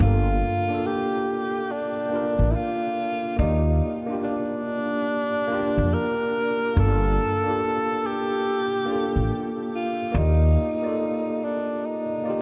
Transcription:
Already playing: tine electric piano A#3
0.00 upright bass G1, tine electric piano D4 F4, tenor saxophone F4
0.04 tine electric piano A4
0.68 tine electric piano A#3 D4 F4
0.74 tine electric piano A4
0.86 tenor saxophone G4
1.71 tenor saxophone D4
2.09 tine electric piano A#3 D4
2.13 tine electric piano F4 A#4
2.39 upright bass A1
2.51 tenor saxophone E4
2.56 tenor saxophone F4
3.36 upright bass D#2, tine electric piano A#3 D5, tenor saxophone D#4
3.41 tine electric piano F4 G4
4.06 tine electric piano A#3 D4
4.10 tine electric piano F4 G4
4.23 tenor saxophone D4
5.47 tine electric piano A#3 D4
5.52 tine electric piano F4 G4
5.78 upright bass F2
5.94 tenor saxophone A#4
6.74 upright bass G1, tine electric piano A#3 D4
6.79 tine electric piano F4 A4, tenor saxophone A4
7.44 tine electric piano A#3 D4
7.48 tine electric piano F4 G4
8.06 tenor saxophone G4
8.85 tine electric piano A#3 D4
8.90 tine electric piano F4 A4
9.16 upright bass A1
9.75 tenor saxophone F4
10.12 upright bass D#2, tine electric piano A#3 D5
10.16 tenor saxophone D#4, tine electric piano F4 G4
10.82 tine electric piano A#3 D5
10.86 tine electric piano F4 A4
11.44 tenor saxophone D4
11.86 tenor saxophone D#4
12.24 tine electric piano A#3 D5
12.28 tine electric piano F4 G4

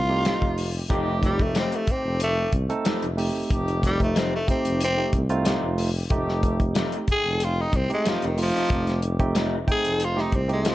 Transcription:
Already playing: tuba C2, tenor saxophone F4
0.09 tine electric piano A3 C4 D#4 G4
0.25 clean electric guitar F3 A3 D#4 G4, snare, closed hi-hat
0.42 tuba F1, kick
0.58 open hi-hat
0.73 horn section D#4 G4
0.88 tuba F1, clean electric guitar F3 A3 D#4 G4, horn section A3 D#4 G4, tine electric piano A3 C4 D#4 G4, kick, closed hi-hat
1.23 tenor saxophone G3, kick, closed hi-hat
1.39 tenor saxophone A3, kick, closed hi-hat
1.55 clean electric guitar F3 A3 D#4 G4, snare, closed hi-hat
1.59 tenor saxophone C4
1.72 tenor saxophone A3, closed hi-hat
1.87 horn section A3 D#4 G4, kick, closed hi-hat
1.91 tenor saxophone C4
2.04 tuba F1
2.20 tenor saxophone A3, closed hi-hat
2.52 tuba C2, kick, closed hi-hat
2.69 tine electric piano A3 C4 D#4 A4, closed hi-hat
2.85 tuba F1, clean electric guitar F3 A3 D#4 G4, snare, closed hi-hat
3.02 tuba F1, closed hi-hat
3.17 tine electric piano A3 C4 D#4 G4, open hi-hat
3.34 tuba F1, horn section D#4 A4
3.49 tuba F1, horn section A3 D#4 G4, kick, closed hi-hat
3.68 closed hi-hat
3.83 tenor saxophone G3, kick, closed hi-hat
3.99 tine electric piano A3 C4 D#4 G4, kick, closed hi-hat
4.03 tenor saxophone A3
4.15 clean electric guitar F3 A3 D#4 G4, tenor saxophone C4, snare, closed hi-hat
4.35 tenor saxophone A3
4.46 horn section A3 D#4 G4, tine electric piano A3 C4 D#4 G4, kick, closed hi-hat
4.50 tenor saxophone C4
4.64 tuba F1, closed hi-hat
4.81 tenor saxophone C4, closed hi-hat
4.97 tine electric piano A3 C4 D#4 G4
5.13 tuba C2, kick, closed hi-hat
5.29 tine electric piano A3 C4 D#4 F4, closed hi-hat
5.45 clean electric guitar F3 A3 D#4 G4, snare, closed hi-hat
5.63 tuba F1
5.78 open hi-hat
5.94 horn section D#4 G4
6.10 tuba F1, horn section A3 D#4 G4, tine electric piano A3 C4 D#4 G4, kick, closed hi-hat
6.29 snare
6.43 kick, closed hi-hat
6.60 kick, closed hi-hat
6.75 clean electric guitar F3 A3 D#4 G4, snare, closed hi-hat
6.92 closed hi-hat
7.07 horn section A3 D#4 G5, kick, closed hi-hat
7.12 tenor saxophone G#4
7.25 tuba F1
7.40 closed hi-hat
7.45 tenor saxophone F4
7.61 tenor saxophone D#4
7.73 tuba C2, tenor saxophone C4, kick, closed hi-hat
7.89 tine electric piano A3 C4 D#4 G4, closed hi-hat
7.93 tenor saxophone G#3
8.05 tuba F1, clean electric guitar F3 A3 D#4 G4, snare, closed hi-hat
8.09 tenor saxophone F3
8.22 tuba F1, closed hi-hat
8.26 tenor saxophone D#3
8.37 tine electric piano A3 C4 D#4 F4, open hi-hat
8.42 tenor saxophone F3
8.54 tuba F1, clean electric guitar A3 D#4 G4, horn section D#4 G4
8.70 tuba F1, horn section A3 D#4 G4, kick, closed hi-hat
8.87 snare, closed hi-hat
9.02 closed hi-hat
9.19 tine electric piano A3 C4 D#4 G4, kick, closed hi-hat
9.35 clean electric guitar F3 A3 D#4 G4, snare, closed hi-hat
9.67 horn section A3 D#4 C5, tine electric piano A3 C4 D#4 G5, kick, closed hi-hat
9.72 tenor saxophone G#4
9.84 tuba F1, closed hi-hat
10.00 closed hi-hat
10.04 tenor saxophone F4
10.16 tine electric piano A3 C4 D#4 G4, snare
10.21 tenor saxophone D#4
10.32 tuba C2, tenor saxophone C4, kick, closed hi-hat
10.48 tine electric piano A3 C4 D#4 G4, closed hi-hat
10.53 tenor saxophone G#3
10.65 clean electric guitar F3 A3 D#4 G4, tenor saxophone F3, snare, closed hi-hat

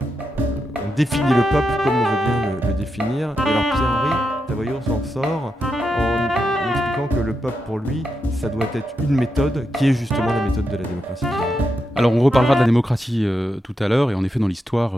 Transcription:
0.01 bombo rim, high conga, djembe tone
0.19 bombo rim, cowbell, djembe slap, high conga
0.38 bombo low, cowbell, low conga, djembe bass
0.57 high conga
0.76 bombo rim, cowbell, djembe slap
0.95 high conga
1.11 cor anglais D4, cowbell, high conga, djembe tone, low conga
1.22 cor anglais F4
1.31 cor anglais G4, bombo rim, cowbell, djembe slap
1.51 bombo rim, bombo low, djembe bass
1.69 cowbell, high conga
1.79 cor anglais G4
1.87 cor anglais A4, bombo rim, djembe slap
2.06 cor anglais G4, cowbell
2.26 bombo rim, high conga, djembe tone
2.43 bombo rim, cowbell, high conga
2.62 bombo rim, bombo low, cowbell, djembe slap, high conga, low conga, djembe bass
2.82 high conga
3.00 bombo rim, cowbell, djembe slap
3.19 djembe slap
3.36 cor anglais C4, cowbell, djembe slap, djembe tone, high conga, low conga
3.45 cor anglais D4
3.56 bombo rim, cowbell, djembe slap
3.71 cor anglais C4, bombo rim, bombo low, djembe bass
3.93 cowbell, high conga
4.11 bombo rim, djembe slap, low conga
4.30 cowbell
4.49 bombo rim, high conga, djembe tone
4.67 bombo rim, cowbell, djembe slap
4.86 bombo low, cowbell, low conga, djembe bass
5.05 high conga
5.23 bombo rim, cowbell, djembe slap
5.43 high conga
5.61 cor anglais C4, high conga, djembe tone, low conga
5.72 cor anglais D4
5.79 cor anglais F4, bombo rim, cowbell, djembe slap
5.98 bombo rim, bombo low, djembe bass
6.17 cowbell, high conga
6.29 cor anglais F4
6.36 cor anglais G4, bombo rim, djembe slap, low conga
6.55 cor anglais F4, cowbell
6.74 bombo rim, djembe tone, high conga
6.93 bombo rim, djembe slap, high conga
7.11 bombo low, cowbell, djembe bass, low conga
7.31 high conga
7.48 cowbell, djembe slap
7.68 high conga
7.85 djembe tone, high conga, low conga
8.05 bombo rim, cowbell, djembe slap
8.23 bombo rim, bombo low, djembe bass
8.43 cowbell, high conga
8.61 bombo rim, djembe slap, low conga
8.81 cowbell
8.98 bombo rim, high conga, djembe tone
9.18 bombo rim, cowbell, djembe slap, high conga
9.36 bombo low, cowbell, low conga, djembe bass
9.56 high conga
9.74 bombo rim, cowbell, djembe slap
9.92 high conga
10.10 cor anglais D4, cowbell, high conga, low conga
10.20 cor anglais F4
10.27 cor anglais G4, bombo rim, cowbell, djembe slap
10.48 bombo rim, bombo low, djembe bass
10.66 cowbell, high conga
10.84 djembe slap, low conga
11.04 cowbell
11.22 cor anglais F4, bombo rim, djembe tone, high conga
11.32 cor anglais G4
11.40 cor anglais A4, bombo rim, cowbell, djembe slap, high conga
11.59 bombo low, cowbell, high conga, low conga, djembe bass
11.78 high conga
11.97 bombo rim, cowbell, djembe slap, high conga
12.33 cor anglais C4, cowbell, high conga, djembe tone, low conga
12.42 cor anglais D4
12.51 cor anglais F4, bombo rim, cowbell, djembe slap

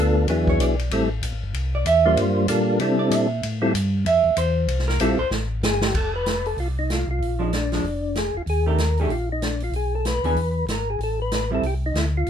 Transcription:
Already playing: tonewheel organ D2 A3 B3 D4 F4 A4, hollow-body jazz guitar A4
0.27 tonewheel organ E2 F#3 B3 D4 E4 G#4, ride
0.47 hollow-body jazz guitar C#5, kick
0.59 tonewheel organ B1, hollow-body jazz guitar D5, hi-hat pedal, ride
0.79 ride
0.91 tonewheel organ A1 G3 A3 C4 E4 A4, ride
1.22 tonewheel organ A#1, hi-hat pedal, ride
1.33 tonewheel organ A1
1.44 tonewheel organ G1
1.54 tonewheel organ C2, ride
1.75 hollow-body jazz guitar D5
1.85 tonewheel organ E2, hollow-body jazz guitar E5, hi-hat pedal, ride
2.05 tonewheel organ G3 A#3 D4 F4 C5
2.17 tonewheel organ G2, ride
2.48 tonewheel organ A#2 G3 A#3 D4 F4 A4, hi-hat pedal, ride
2.79 tonewheel organ C3 G3 C4 D4 E4 A4, ride
2.99 hollow-body jazz guitar D5
3.10 tonewheel organ A#2, hollow-body jazz guitar E5, hi-hat pedal, ride
3.43 tonewheel organ A2, ride
3.62 tonewheel organ G3 C4 E4 F4 A4
3.74 tonewheel organ G2, hi-hat pedal, ride
4.05 tonewheel organ F2, hollow-body jazz guitar E5, ride
4.24 tonewheel organ F2
4.37 tonewheel organ E2, hollow-body jazz guitar C5, hi-hat pedal, ride
4.68 tonewheel organ C2, ride
4.79 snare
4.88 hollow-body jazz guitar A#4, snare
5.00 tonewheel organ A#1 G3 C4 E4 F4 A4, hollow-body jazz guitar A4, hi-hat pedal, ride
5.18 tonewheel organ A#1, hollow-body jazz guitar C5
5.31 tonewheel organ A1, snare
5.62 tonewheel organ G1 G#4, snare, hi-hat pedal
5.81 tonewheel organ G4, snare
5.94 tonewheel organ F1 A4, kick, crash
6.15 tonewheel organ B4
6.26 snare, closed hi-hat
6.46 tonewheel organ A4, open hi-hat
6.57 tonewheel organ C2 F4, open hi-hat
6.79 tonewheel organ D#4
6.90 tonewheel organ F4, snare, closed hi-hat
7.07 tonewheel organ C2 F4
7.19 tonewheel organ A#1, open hi-hat
7.39 hollow-body jazz guitar F3 G#3 D4, tonewheel organ D#4
7.53 tonewheel organ D4, snare, closed hi-hat
7.72 hollow-body jazz guitar F3 G#3 D4, snare, open hi-hat
7.83 tonewheel organ F1, open hi-hat
8.15 tonewheel organ G#4, snare, closed hi-hat
8.35 tonewheel organ F1 F4
8.46 tonewheel organ D#2 G#4, open hi-hat
8.66 hollow-body jazz guitar D#3 A3 D4 G4, tonewheel organ A#4
8.78 snare, closed hi-hat
8.97 hollow-body jazz guitar D#3 A3 D4, tonewheel organ G#4, open hi-hat
9.01 hollow-body jazz guitar G4
9.09 tonewheel organ A#1 F4, open hi-hat
9.32 tonewheel organ D#4
9.42 tonewheel organ D4, snare, closed hi-hat
9.60 tonewheel organ F4, open hi-hat
9.72 tonewheel organ B1, open hi-hat
9.76 tonewheel organ G#4
9.95 tonewheel organ A4
10.05 tonewheel organ B4, snare, closed hi-hat
10.23 tonewheel organ D#2, hollow-body jazz guitar E3 B3 D4 G#4, open hi-hat
10.35 tonewheel organ E2, open hi-hat
10.67 tonewheel organ G#1, snare, closed hi-hat
10.71 tonewheel organ A#4
10.90 tonewheel organ G#4
10.99 tonewheel organ A1, open hi-hat
11.03 tonewheel organ A4
11.22 tonewheel organ B4
11.32 tonewheel organ B4, snare, closed hi-hat
11.51 hollow-body jazz guitar G3 C4 E4, tonewheel organ A4
11.62 tonewheel organ C2, open hi-hat
11.66 tonewheel organ G4
11.86 tonewheel organ D#4
11.94 tonewheel organ D2 E4, snare, closed hi-hat
12.17 tonewheel organ F4
12.27 open hi-hat

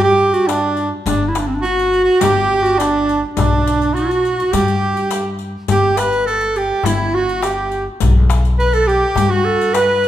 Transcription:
Already playing: upright bass G2
0.02 clarinet G4, soprano saxophone G4
0.34 clarinet F#4, riq
0.47 soprano saxophone D4, clarinet D4, riq, darbuka tek
0.77 riq
1.04 upright bass G1, soprano saxophone D4, clarinet D4, riq, darbuka dum
1.29 clarinet E4
1.35 clarinet D4, riq, darbuka tek
1.47 clarinet C4
1.55 clarinet D4
1.62 soprano saxophone F#4, riq
1.66 clarinet F#4
1.79 riq, darbuka ka
1.93 riq, darbuka ka
2.04 soprano saxophone F#4
2.20 upright bass G1, soprano saxophone G4, clarinet G4, riq, darbuka dum
2.63 clarinet F#4, riq
2.79 soprano saxophone D4, clarinet D4, riq, darbuka tek
3.09 riq
3.34 upright bass B1, soprano saxophone D4, riq
3.38 clarinet D4, darbuka dum
3.67 riq
3.82 riq, darbuka ka
3.94 soprano saxophone F#4, clarinet F#4, riq, darbuka ka
4.11 riq
4.25 riq, darbuka ka
4.40 riq, darbuka ka
4.52 upright bass G2, clarinet G4, soprano saxophone G4, riq, darbuka dum
4.68 riq, darbuka ka
4.97 riq
5.11 riq, darbuka tek
5.39 riq
5.68 upright bass G1, soprano saxophone G4, clarinet G4, riq, darbuka dum
5.97 clarinet B4, soprano saxophone B4, riq, darbuka tek
6.13 riq
6.27 soprano saxophone A4, clarinet A4, riq
6.41 riq, darbuka ka
6.55 clarinet G4, soprano saxophone G4, riq, darbuka ka
6.83 upright bass G1, clarinet E4, soprano saxophone E4, riq, darbuka dum
7.14 clarinet F#4, soprano saxophone F#4
7.29 riq
7.42 soprano saxophone G4, clarinet G4, riq, darbuka tek
7.71 riq
8.00 upright bass B1, riq, darbuka dum
8.30 riq, darbuka tek
8.45 riq
8.59 clarinet B4, soprano saxophone B4, riq
8.70 soprano saxophone A4, clarinet A4 B4, riq, darbuka ka
8.86 clarinet G4, soprano saxophone G4, riq, darbuka ka
9.16 upright bass G2, riq, darbuka dum
9.29 clarinet F#4, soprano saxophone F#4
9.45 clarinet A4
9.61 riq
9.74 clarinet B4, soprano saxophone B4, riq, darbuka tek
10.04 riq

